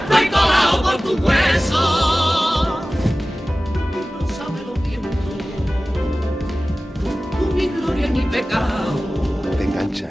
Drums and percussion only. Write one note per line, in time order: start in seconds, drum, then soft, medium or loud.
0.08 closed hi-hat soft
0.17 closed hi-hat medium
0.35 kick medium
0.35 closed hi-hat medium
0.44 kick medium
0.44 closed hi-hat medium
0.63 closed hi-hat medium
0.72 kick medium
0.72 snare medium
0.72 closed hi-hat medium
0.90 closed hi-hat medium
0.99 snare loud
0.99 closed hi-hat medium
1.17 kick loud
1.17 closed hi-hat medium
1.27 kick medium
1.27 closed hi-hat medium
1.45 closed hi-hat medium
1.54 kick loud
1.54 closed hi-hat medium
1.72 closed hi-hat medium
1.82 closed hi-hat medium
2.00 kick medium
2.00 closed hi-hat medium
2.09 snare loud
2.09 closed hi-hat medium
2.28 closed hi-hat soft
2.37 closed hi-hat medium
2.55 kick medium
2.55 closed hi-hat medium
2.65 closed hi-hat medium
2.83 closed hi-hat medium
2.92 kick medium
2.92 snare medium
2.92 closed hi-hat medium
3.11 kick medium
3.11 closed hi-hat medium
3.20 snare loud
3.20 closed hi-hat medium
3.38 closed hi-hat medium
3.47 kick medium
3.47 closed hi-hat medium
3.66 closed hi-hat medium
3.75 kick loud
3.75 closed hi-hat medium
3.93 snare medium
3.93 closed hi-hat medium
4.02 closed hi-hat medium
4.21 kick medium
4.21 closed hi-hat medium
4.29 snare loud
4.29 closed hi-hat medium
4.48 closed hi-hat medium
4.57 closed hi-hat medium
4.76 kick medium
4.76 closed hi-hat medium
4.85 kick medium
4.85 closed hi-hat medium
5.03 closed hi-hat medium
5.12 kick medium
5.12 snare medium
5.12 closed hi-hat medium
5.31 closed hi-hat medium
5.40 snare loud
5.40 closed hi-hat medium
5.58 kick medium
5.58 closed hi-hat medium
5.67 kick medium
5.67 closed hi-hat medium
5.86 closed hi-hat medium
5.95 kick loud
5.95 closed hi-hat medium
6.13 closed hi-hat soft
6.22 closed hi-hat medium
6.41 kick medium
6.41 closed hi-hat medium
6.49 snare loud
6.49 closed hi-hat medium
6.68 closed hi-hat medium
6.77 closed hi-hat medium
6.96 kick medium
6.96 closed hi-hat medium
7.05 closed hi-hat medium
7.23 closed hi-hat medium
7.32 kick medium
7.32 snare medium
7.32 closed hi-hat medium
7.51 kick medium
7.51 closed hi-hat medium
7.60 snare loud
7.60 closed hi-hat medium
7.78 closed hi-hat medium
7.87 kick medium
7.87 closed hi-hat medium
8.06 closed hi-hat medium
8.15 kick loud
8.15 closed hi-hat medium
8.33 closed hi-hat medium
8.42 closed hi-hat medium
8.61 kick medium
8.61 closed hi-hat soft
8.70 snare loud
8.70 closed hi-hat medium
8.88 closed hi-hat medium
8.98 closed hi-hat medium
9.16 kick medium
9.16 closed hi-hat medium
9.25 kick medium
9.25 closed hi-hat medium
9.43 closed hi-hat medium
9.52 kick medium
9.52 snare medium
9.52 closed hi-hat medium
9.71 closed hi-hat medium
9.80 snare loud
9.80 closed hi-hat medium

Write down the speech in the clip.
estoy colado por tu hueso. Tú mi rosa de los vientos, tú mi gloria y mi pecado. Como te engancha,